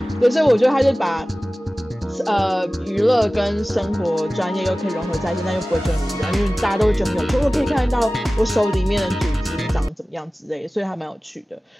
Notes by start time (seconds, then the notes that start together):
Already playing: G#3 C#4 D#4 F#4 A#4 G#5 D#6, downlifter
0.09 F#2, shaker
0.22 shaker
0.33 shaker
0.46 A#2, shaker
0.58 shaker
0.70 shaker
0.81 F#2, shaker
0.95 shaker
1.06 shaker
1.18 muted slap bass stroke, shaker
1.29 F#2, shaker
1.42 F#2, shaker
1.53 shaker
1.66 F#2, shaker
1.77 D#2, shaker
1.90 A#2, shaker
2.01 D#2 F#3 C#4 D#4 F4 A#4 C#5 D#6, riser, shaker
2.14 shaker
2.26 shaker
2.38 F#2, shaker
2.50 shaker
2.63 shaker
2.73 D#2, shaker
2.86 shaker
2.96 G#2 G#3 B3 D#4 F#4 A#4, shaker
3.10 shaker
3.21 F#2, shaker
3.34 D#2, shaker
3.46 shaker
3.58 shaker
3.68 F#2 G#3 C#4 D#4 F#4 G#4 A#4 D#5 A#5, shaker
3.82 D#2, shaker
3.93 F#2, shaker
4.06 shaker
4.18 shaker
4.30 A#2, shaker
4.41 shaker
4.54 shaker
4.65 F#2, shaker
4.78 shaker
4.89 shaker
5.02 muted slap bass stroke, shaker
5.13 F#1, shaker
5.26 F#2, shaker
5.37 shaker
5.50 shaker
5.61 muted slap bass stroke, shaker
5.74 D#2, shaker
5.85 D#2 F#3 C#4 D#4 F4 A#4 D#5 C#6, kick, closed hi-hat, crash, shaker
5.98 closed hi-hat, shaker
6.09 open hi-hat, shaker
6.22 F#2, shaker
6.33 kick, snare, closed hi-hat, shaker
6.46 closed hi-hat, shaker
6.57 D#2, open hi-hat, shaker
6.71 shaker
6.81 G#2 G#3 B3 D#4 F#4 A#4 A#5, kick, closed hi-hat, shaker
6.94 closed hi-hat, shaker
7.05 F#2, open hi-hat, shaker
7.18 D#2, closed hi-hat, shaker
7.29 kick, snare, closed hi-hat, shaker
7.42 kick, closed hi-hat, shaker
7.53 F#2 G#3 C#4 D#4 F#4 G#4 A#4 D#5, open hi-hat, shaker
7.66 D#2, shaker
7.77 F#2, kick, closed hi-hat, shaker
7.90 closed hi-hat, shaker
8.02 open hi-hat, shaker
8.14 A#2, shaker
8.25 kick, snare, closed hi-hat, shaker
8.38 closed hi-hat, shaker
8.49 F#2, open hi-hat, shaker
8.63 shaker
8.73 kick, closed hi-hat, shaker
8.86 muted slap bass stroke, closed hi-hat, shaker
8.97 F#2, snare, open hi-hat, shaker
9.10 F#2, closed hi-hat, shaker
9.21 kick, snare, closed hi-hat, shaker
9.34 F#2, closed hi-hat, shaker
9.45 D#2, open hi-hat, shaker
9.58 A#2, shaker
9.69 D#2 F#3 C#4 D#4 F4 A#4 C#6, kick, closed hi-hat, shaker
9.82 closed hi-hat, shaker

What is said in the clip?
对，所以我觉得他就把。呃，娱乐跟生活专业又可以融合在一起，那又不会觉得很无聊，因为大家都会觉得很有趣。我可以看到我手里面的组织长怎么样之类的，所以还蛮有趣的。